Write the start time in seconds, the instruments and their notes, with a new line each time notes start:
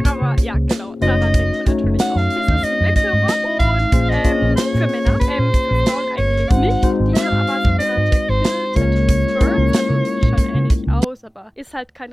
Already playing: tine electric piano A#3 C#4 F4 G#4 C5 C#5, soprano saxophone C#5
0.05 muted fingered electric bass stroke, kick, closed hi-hat
0.22 fingered electric bass C#3
0.38 kick, closed hi-hat
0.54 fingered electric bass C#2
0.69 snare, closed hi-hat, tambourine
1.01 fingered electric bass F#1, tine electric piano A3 C#4 D#4 F#4 C5, soprano saxophone D#5, closed hi-hat
1.09 tine electric piano C#5
1.20 snare
1.34 kick, closed hi-hat
1.53 snare
1.66 tine electric piano A3 C#4 D#4 F#4 C#5, kick, closed hi-hat
1.84 fingered electric bass F#1
1.98 soprano saxophone F#5, muted fingered electric bass stroke, snare, closed hi-hat, tambourine
2.15 fingered electric bass F#2, soprano saxophone F5, snare
2.30 closed hi-hat
2.48 fingered electric bass D#2, kick
2.63 soprano saxophone D#5, muted fingered electric bass stroke, closed hi-hat
2.80 fingered electric bass F#2
2.96 soprano saxophone D#5, kick, closed hi-hat
3.13 fingered electric bass G#2
3.28 snare, closed hi-hat, tambourine
3.59 fingered electric bass A1, soprano saxophone F5, kick, closed hi-hat
3.78 snare
3.92 fingered electric bass A#1, tine electric piano A#3 C#4 F4 G#4 C5, kick, closed hi-hat
4.09 soprano saxophone D#5, snare
4.24 tine electric piano A#3 C#4 F4 G#4 C#5, kick, closed hi-hat
4.42 fingered electric bass A#1
4.56 soprano saxophone C#5, snare, closed hi-hat, tambourine
4.75 fingered electric bass A#2, snare
4.89 open hi-hat
5.06 fingered electric bass G#2, kick
5.20 soprano saxophone C5, muted fingered electric bass stroke, kick, closed hi-hat
5.39 fingered electric bass A#2
5.54 kick, closed hi-hat
5.71 fingered electric bass A#1
5.86 snare, closed hi-hat, tambourine
6.17 fingered electric bass G1, soprano saxophone C#5, open hi-hat
6.36 snare
6.49 fingered electric bass G#1, tine electric piano G#3 C4 D#4 F#4 C5, soprano saxophone F#5, kick, closed hi-hat
6.69 snare
6.83 tine electric piano G#3 C4 D#4 F#4 C5, kick, closed hi-hat
7.00 fingered electric bass G#1
7.14 soprano saxophone F5, snare, closed hi-hat, tambourine
7.32 fingered electric bass G#2
7.47 closed hi-hat
7.65 fingered electric bass F#2, kick
7.78 soprano saxophone D#5, muted fingered electric bass stroke, closed hi-hat
7.97 fingered electric bass G#2
8.12 kick, closed hi-hat
8.29 fingered electric bass G#1, soprano saxophone C5
8.44 snare, closed hi-hat, tambourine
8.75 fingered electric bass C#2, tine electric piano G#3 A#3 C#4 F4 A#4, soprano saxophone C#5, kick, closed hi-hat
8.95 snare
9.09 kick, closed hi-hat
9.27 snare
9.40 tine electric piano G#3 A#3 C#4 E4 A#4, kick, closed hi-hat
9.47 tine electric piano F4
9.58 fingered electric bass C#2
9.73 snare, closed hi-hat, tambourine
9.90 fingered electric bass C#3
10.05 closed hi-hat
10.23 fingered electric bass A#2, kick
10.38 kick, closed hi-hat
10.55 fingered electric bass C#3
10.70 kick, closed hi-hat
10.87 fingered electric bass C#2